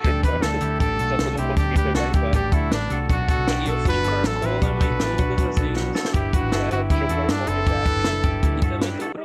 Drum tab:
HH |x-x-x-x-x-x-x-x-|x-x-x-x-x-x-x-x-|x-x-x-x-x-x-x-x-|x-x-x-x-x-x-----|
SD |----o-------o---|----o-------o---|----o-------o---|----o-------o-oo|
BD |o-o-----o-------|o-o---o-o-o-----|o-o-----o-------|o-o---o-o-o-----|

HH |x-x-x-x-x-x-x-x-|x-x-x-x-x-x-x-x-|
SD |----o-------o---|----o-------o---|
BD |o-o-----o-------|o-o---o-o-o-----|